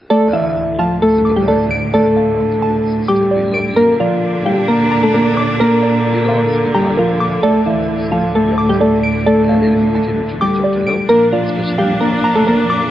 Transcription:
0.10 D2 A2 D3 A3 A4 D5
0.33 E3 E4 F5
0.79 F3 F4 A5
1.02 A3 A4
1.25 D6
1.36 G3 G4
1.48 A3 A4 D5
1.71 D7
1.94 A3 A4 D5
2.17 F5
2.62 A5
3.08 G3 G4 D6
3.31 D5
3.54 D7
3.76 A#2 A#3 D4 A#4
4.00 F3 F4 D5
4.46 G3 G4 F5
4.68 A#3 A#4
4.91 A#5
5.03 A3 A4
5.14 A#3 A#4
5.37 D6
5.60 A#3 A#4
5.83 D5
6.29 F5
6.74 G3 G4 A#5
6.97 F3 F4 A#4
7.20 D6
7.43 D2 A2 A3 A4 D5
7.66 E3 E4 F5
8.12 F3 F4 A5
8.35 A3 A4
8.58 D6
8.69 G3 G4
8.81 A3 A4 D5
9.03 D7
9.26 A3 A4 D5
9.49 F5
9.95 A5
10.41 G3 G4 D6
10.64 D5
10.87 D7
11.09 A#2 F3 A#3 D4 A#4
11.32 F3 F4 D5
11.78 G3 G4 F5
12.01 A#3 A#4
12.24 A#5
12.35 A3 A4
12.47 A#3 A#4
12.70 D6

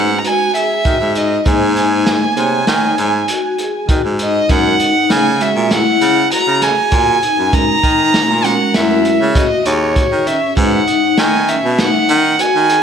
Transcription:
Already playing: G#2 G#3 C#4 F#4 B4 F#5
0.18 A#5
0.25 F#4 G#5, closed hi-hat
0.55 G#4 E5, closed hi-hat
0.85 D#3 F#4, kick, closed hi-hat
1.00 G#2
1.15 D#4 D#5, closed hi-hat
1.46 G#2 A#3 D#4 G#4 C5 G#5, kick, closed hi-hat
1.76 D#4, closed hi-hat
2.07 snare, closed hi-hat
2.37 C3 A#3 D#4 G#4 C5 C#5, closed hi-hat
2.67 D#3 D#4, snare, closed hi-hat
2.98 G#2, closed hi-hat
3.28 F#4, closed hi-hat
3.58 G#4, closed hi-hat
3.89 D#3 F#4, kick, closed hi-hat
4.04 G#2
4.19 D#4 D#5, closed hi-hat
4.49 F#2 G#3 C#4 D#4 F#4 A#4 F#5, kick, closed hi-hat
4.80 D#4, closed hi-hat
5.10 C#3 G#5, snare, closed hi-hat
5.40 G#3 C#4 F#4 G#4 E5, closed hi-hat
5.56 A#2
5.71 E4 F#5, snare, closed hi-hat
6.01 C#3, closed hi-hat
6.32 F#4 A#5, closed hi-hat
6.47 C#3
6.62 G#4 G#5, snare, closed hi-hat
6.92 A#2 F#4, kick, closed hi-hat
7.23 D#4, closed hi-hat
7.38 F#2
7.53 G#3 C#4 D#4 F#4 A#4 A#5, kick, closed hi-hat
7.83 D#3 D#4, kick, closed hi-hat
8.14 snare, closed hi-hat
8.29 A#2
8.44 G#3 C#4 F#4 A#4 F#5, closed hi-hat
8.74 F#2 E4 E5, snare, closed hi-hat
9.05 closed hi-hat
9.20 C#3
9.35 F#4 D#5, kick, snare, closed hi-hat
9.66 D#2 G#4 C#5, closed hi-hat
9.96 F#4, kick, closed hi-hat
10.12 D#3
10.26 C#4 E5, closed hi-hat
10.57 G#2 G#3 C#4 D#4 F#4 B4 F#5, kick, closed hi-hat
10.87 D#4, closed hi-hat
11.18 D#3 G#5, snare, closed hi-hat
11.48 C#4 E5, closed hi-hat
11.64 B2
11.78 D#4 F#5, snare, closed hi-hat
12.09 D#3, closed hi-hat
12.39 F#4 G#5, closed hi-hat
12.55 D#3
12.70 closed hi-hat

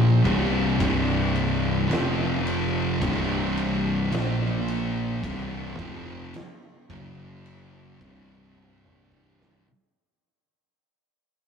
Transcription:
Already playing: A#1 A#2 F3 A#3
0.23 C1 C2 G2 C3, kick, ride
0.79 C1 C2 G2 C3, kick, ride
1.36 ride
1.90 F1 F2 C3 F3, snare, ride
2.47 ride
3.02 C1 C2 G2 C3, kick, ride
3.57 ride
4.12 A#1 A#2 F3 A#3, snare, ride
4.68 ride
5.23 C1 C2 G2 C3, kick, ride
5.78 F1 F2 C3 F3, kick, ride
6.34 snare, ride
6.90 F#1 F#2 C#3 F#3, kick, ride
7.46 ride
8.00 C1 C2 G2 C3, kick, ride
8.57 high tom
8.84 mid tom
9.12 kick
9.42 snare

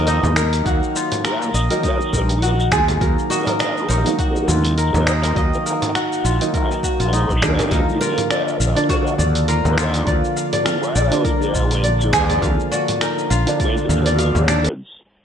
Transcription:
Already playing: D#2 D#3 F#3 A#3 D#4 F4 A#4 F5
0.07 D#4 D#5, closed hi-hat, shaker
0.23 D#2, frame drum, shaker
0.36 A#4, finger snap, shaker
0.53 closed hi-hat, shaker
0.64 D#2 D#3 F#3 A#3 F#4 F5, kick, closed hi-hat, shaker
0.83 shaker
0.96 F4, shaker
1.12 closed hi-hat, frame drum, shaker
1.25 A#4, finger snap, closed hi-hat, shaker
1.42 shaker
1.54 A#1 D#5, shaker
1.70 D#3 F#3 A#3 D#4 A#4, closed hi-hat, shaker
1.83 D#5, kick, closed hi-hat, shaker
2.01 shaker
2.13 A#1 A#4, kick, shaker
2.29 closed hi-hat, shaker
2.42 F#4, closed hi-hat, shaker
2.60 shaker
2.71 D#2 F4 G#4, finger snap, kick, shaker
2.88 closed hi-hat, frame drum, shaker
2.99 D#2 D#3 F#3 A#3 A#4, kick, closed hi-hat, shaker
3.03 F5
3.19 shaker
3.30 F#4 D#5, shaker
3.47 A#4, closed hi-hat, frame drum, shaker
3.59 D4 D#5, finger snap, closed hi-hat, shaker
3.77 shaker
3.89 A#1 D#4 A#4, shaker
4.05 D#3 F#3 A#3 D#4, closed hi-hat, shaker
4.19 F#4, kick, closed hi-hat, shaker
4.36 shaker
4.48 D#2 F4, frame drum, shaker
4.65 closed hi-hat, shaker
4.78 A#4, closed hi-hat, shaker
4.94 D#2, frame drum, shaker
5.07 D#5, finger snap, shaker
5.23 A#4, closed hi-hat, shaker
5.34 D#2 D#3 F#3 A#3 D#5, kick, closed hi-hat, shaker
5.38 F5
5.54 shaker
5.66 A#4, shaker
5.82 closed hi-hat, frame drum, shaker
5.95 F#4, finger snap, closed hi-hat, shaker
6.12 shaker
6.25 A#1 F4, shaker
6.40 D#3 F#3 A#3 D#4, closed hi-hat, shaker
6.54 A#4, kick, closed hi-hat, shaker
6.71 shaker
6.83 F#4, kick, shaker
7.00 A#1 F4, closed hi-hat, shaker
7.13 D#4, closed hi-hat, shaker
7.29 A#1, kick, shaker
7.41 D#2 D#3 F#3 A#3 D4 G#4 F5, finger snap, kick, shaker
7.59 F5, closed hi-hat, frame drum, shaker
7.70 D#2 D3 F3 A#3 D#4 F4 A#4, kick, closed hi-hat, shaker
7.89 shaker
8.01 F4 A#4, shaker
8.18 closed hi-hat, frame drum, shaker
8.31 D5, finger snap, closed hi-hat, shaker
8.48 shaker
8.60 A#1 F5, shaker
8.75 D3 F3 A#3 D4 D5, closed hi-hat, shaker
8.89 F#4 F5, kick, closed hi-hat, shaker
9.07 shaker
9.18 D#2 D5, frame drum, shaker
9.35 closed hi-hat, shaker
9.48 F4 A#4, closed hi-hat, shaker
9.65 D#2, frame drum, shaker
9.78 F4, finger snap, shaker
9.94 closed hi-hat, shaker
10.05 D#2 D3 F3 A#3 D5, kick, closed hi-hat, shaker
10.09 F4
10.24 shaker
10.36 F5, shaker
10.53 D5, closed hi-hat, frame drum, shaker
10.66 F5, finger snap, closed hi-hat, shaker
10.83 shaker
10.95 A#1 D5, shaker
11.11 D3 F3 A#3 D4, closed hi-hat, shaker
11.25 A#4, kick, closed hi-hat, shaker
11.42 shaker
11.54 A#1 F4, kick, shaker
11.71 closed hi-hat, shaker
11.84 D5, closed hi-hat, shaker
12.01 shaker
12.13 D#2 G#4 F5, finger snap, kick, shaker
12.29 D5, closed hi-hat, frame drum, shaker
12.40 D#2 D3 F3 A#3 F4 F5, kick, closed hi-hat, shaker
12.60 shaker
12.71 F#4 D5, shaker
12.88 closed hi-hat, frame drum, shaker
13.01 D#4 A#4, finger snap, closed hi-hat, shaker
13.18 shaker
13.30 A#1 F4, shaker
13.46 D3 F3 A#3 D4, closed hi-hat, shaker
13.60 D5, kick, closed hi-hat, shaker
13.77 shaker
13.89 D#2 F5, frame drum, shaker
14.06 D5, closed hi-hat, shaker
14.19 F5, closed hi-hat, shaker
14.35 D#2, frame drum, shaker
14.48 D4 D5, finger snap, shaker
14.64 closed hi-hat, shaker

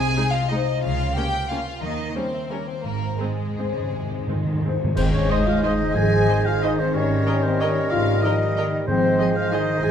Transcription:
Already playing: C2 C3 G#4 C5 D#5 G#5
0.17 G#3 D#4 G#4
0.32 F4 D#5 F5
0.48 G#3 D#4 C5 D#5
0.68 G#4
0.80 C#2 C#3 F4 F5
1.00 A#3
1.14 A#3 C#4 G4 A#4 G5
1.33 F5
1.49 A#3 C#4 F4 A#4 F5
1.66 F4
1.80 D#2 D#3 D#4 D#5
1.97 A#3
2.15 G3 C4 C#4 G4 C5
2.33 E5
2.50 G3 A#3 C#4 A#4
2.67 C4 G4 C5
2.83 G#1 G#2 A#3 A#4
2.93 G#2
2.99 G#2 C4
3.15 G#2 G#3 G#4
3.19 G#2 G#3 C4 G#4
3.31 G#2
3.38 G#2 D#5
3.49 G#2
3.56 G#2 G#3 C4 C5
3.64 G#2
3.73 G#2 C#3 G#4
3.80 G#2
3.87 G#2
3.91 G#1 G#2 C3
4.02 G#2
4.08 G#2 C4
4.19 G#2
4.26 G#2 D#3 G#3 C4 G#4
4.35 G#2
4.44 G#2 D#5
4.53 G#2
4.61 G#2 C5
4.65 G#2 G#3 C4
4.77 G#2 C3 G#4
4.84 G#2
4.95 G#1 G#2 G#3 C4 C5 D#5, concert bass drum, crash
5.11 C4 C#4 C#5
5.29 D#4 C5 D#5 G#5
5.46 F4 G#4 F5
5.62 D#4 C5 D#5 G#5
5.80 D#3
5.95 G#1 G#2 F3 G#4 G#5
6.11 C4
6.27 D#3 D#4 C5 D#5 G#5
6.44 F4 G#4 F5
6.61 D#4 C5 D#5 G#5
6.78 D#3 C4 C5
6.93 G#1 G#2 G3 C#4 A#4 C#5 D#5
7.09 A#3
7.26 A#4 D#5 G5
7.43 C4 G4 C5
7.60 C#4 D#4 A#4 C#5 D#5 G5
7.78 D#3
7.91 G#1 G#2 C#3 F4 F5
8.08 A#3
8.23 F3 D#4 A#4 D#5 G5
8.41 G4
8.57 D#3 D#4 A#4 D#5 G5
8.74 D#3
8.87 G#1 G#2 F3 G#3 C4 C5 D#5
9.04 C4
9.19 D#4 G#4 D#5 G#5
9.36 F4 G#4 F5
9.52 D#3 D#4 G#4 D#5 G#5
9.69 D#3
9.84 G#1 G#2 F3 G#4 G#5

